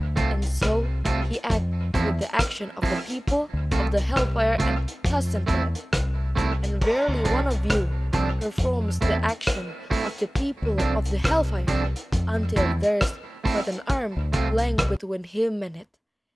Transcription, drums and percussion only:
0.17 kick, closed hi-hat
0.42 closed hi-hat
0.62 kick, cross-stick, closed hi-hat
1.05 kick, closed hi-hat
1.33 closed hi-hat
1.50 kick, closed hi-hat
1.94 kick, closed hi-hat
2.21 closed hi-hat
2.39 kick, cross-stick, closed hi-hat
2.83 kick, open hi-hat
3.10 closed hi-hat
3.27 kick, closed hi-hat
3.71 kick, closed hi-hat
3.97 closed hi-hat
4.16 kick, cross-stick, closed hi-hat
4.60 kick, closed hi-hat
4.88 closed hi-hat
5.05 kick, closed hi-hat
5.48 kick, closed hi-hat
5.75 closed hi-hat
5.93 kick, cross-stick, closed hi-hat
6.37 kick, closed hi-hat
6.64 closed hi-hat
6.81 kick, crash
7.25 kick, closed hi-hat
7.51 closed hi-hat
7.70 kick, cross-stick, closed hi-hat
8.13 kick, closed hi-hat
8.41 closed hi-hat
8.58 kick, closed hi-hat
9.02 kick, closed hi-hat
9.29 closed hi-hat
9.47 kick, cross-stick, closed hi-hat
9.91 kick, open hi-hat
10.18 closed hi-hat
10.36 kick, closed hi-hat
10.80 kick, closed hi-hat
11.05 closed hi-hat
11.24 kick, cross-stick, closed hi-hat
11.68 kick, closed hi-hat
11.96 closed hi-hat
12.12 kick, closed hi-hat
12.56 kick, closed hi-hat
12.83 closed hi-hat
13.01 kick, cross-stick, closed hi-hat
13.45 kick, open hi-hat
13.72 closed hi-hat
13.90 kick, closed hi-hat
14.33 kick, closed hi-hat
14.58 closed hi-hat
14.78 kick, cross-stick, closed hi-hat

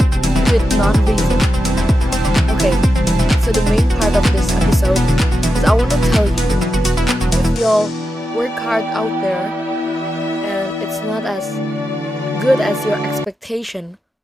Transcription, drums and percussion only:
0.12 shaker
0.24 open hi-hat, ride, shaker
0.36 shaker
0.47 kick, clap, shaker
0.59 shaker
0.71 open hi-hat, ride, shaker
0.83 shaker
0.94 kick, shaker
1.06 shaker
1.18 open hi-hat, ride, shaker
1.30 shaker
1.42 kick, clap, shaker
1.54 shaker
1.65 open hi-hat, ride, shaker
1.77 shaker
1.89 kick, shaker
2.01 shaker
2.12 open hi-hat, ride, shaker
2.25 shaker
2.36 kick, clap, shaker
2.48 shaker
2.60 open hi-hat, ride, shaker
2.72 shaker
2.83 kick, shaker
2.95 shaker
3.07 open hi-hat, ride, shaker
3.19 shaker
3.31 kick, clap, shaker
3.43 shaker
3.54 open hi-hat, ride, shaker
3.66 shaker
3.78 kick, shaker
3.90 shaker
4.02 open hi-hat, ride, shaker
4.14 shaker
4.25 kick, clap, shaker
4.37 shaker
4.49 open hi-hat, ride, shaker
4.61 shaker
4.72 kick, shaker
4.84 shaker
4.96 open hi-hat, ride, shaker
5.08 shaker
5.20 kick, clap, shaker
5.32 shaker
5.43 open hi-hat, ride, shaker
5.55 shaker
5.67 kick, shaker
5.79 shaker
5.90 open hi-hat, ride, shaker
6.03 shaker
6.14 kick, clap, shaker
6.26 shaker
6.38 open hi-hat, ride, shaker
6.50 shaker
6.61 shaker
6.73 shaker
6.85 open hi-hat, ride, shaker
6.97 shaker
7.09 clap, shaker
7.21 shaker
7.32 open hi-hat, ride, shaker
7.44 shaker
7.56 crash

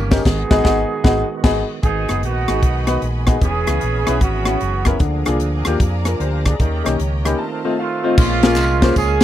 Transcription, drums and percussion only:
0.11 kick, snare, ride, tambourine
0.25 kick, snare, crash
0.51 kick, snare
0.65 kick, snare
1.04 kick, snare
1.44 kick, snare, crash
1.83 kick, closed hi-hat
2.09 cross-stick, closed hi-hat
2.23 closed hi-hat
2.48 cross-stick, closed hi-hat
2.63 kick, closed hi-hat
2.87 cross-stick, closed hi-hat
3.02 closed hi-hat
3.27 kick, cross-stick, closed hi-hat
3.42 kick, closed hi-hat
3.67 cross-stick, closed hi-hat
3.81 closed hi-hat
4.07 cross-stick, closed hi-hat
4.21 kick, closed hi-hat
4.45 cross-stick, closed hi-hat
4.61 closed hi-hat
4.85 kick, cross-stick, closed hi-hat
4.99 kick, closed hi-hat
5.25 cross-stick, closed hi-hat
5.40 closed hi-hat
5.65 cross-stick, closed hi-hat
5.80 kick, closed hi-hat
6.05 cross-stick, closed hi-hat
6.20 closed hi-hat
6.46 kick, cross-stick, closed hi-hat
6.60 kick, closed hi-hat
6.86 cross-stick, closed hi-hat
7.00 closed hi-hat
7.25 cross-stick, closed hi-hat
8.18 kick, crash, tambourine
8.43 snare, ride, tambourine
8.56 clap, ride, tambourine
8.82 kick, snare, ride, tambourine
8.96 kick, ride, tambourine

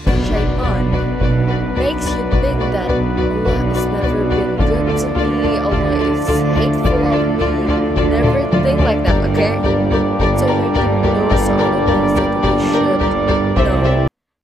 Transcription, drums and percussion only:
0.07 concert bass drum, taiko, crash
0.64 taiko low
0.92 taiko low
1.21 taiko
1.77 taiko low
2.05 taiko low
2.32 taiko
2.89 taiko low
3.19 taiko low
3.46 taiko
4.03 taiko low
4.31 taiko low
4.59 taiko
5.16 taiko low
5.44 taiko low
5.72 taiko
6.28 taiko low
6.56 taiko low
6.85 taiko
7.41 taiko low
7.68 taiko low
7.96 taiko
8.24 taiko mid
8.53 taiko high
8.80 taiko low
9.08 taiko
9.64 taiko low
9.91 taiko low
10.20 taiko
10.76 taiko low
11.04 taiko low
11.31 taiko
11.87 taiko low
12.16 taiko low
12.44 taiko
13.01 taiko low
13.29 taiko low
13.57 taiko

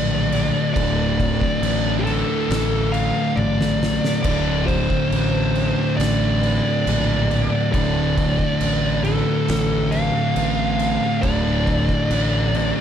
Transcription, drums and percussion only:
0.32 crash
0.76 kick, crash
1.20 kick, crash
1.41 kick
1.63 crash
2.07 crash
2.50 snare, crash
2.94 crash
3.37 high tom
3.61 snare
3.83 snare
4.05 snare
4.24 kick, crash
4.68 kick, crash
4.90 kick
5.12 crash
5.55 crash
6.00 snare, crash
6.43 crash
6.87 crash
7.31 crash
7.74 kick, crash
8.18 kick, crash
8.39 kick
8.61 crash
9.04 crash
9.48 snare, crash
9.92 crash
10.36 crash
10.79 crash
11.23 kick, crash
11.67 kick, crash
11.89 kick
12.11 crash
12.55 crash

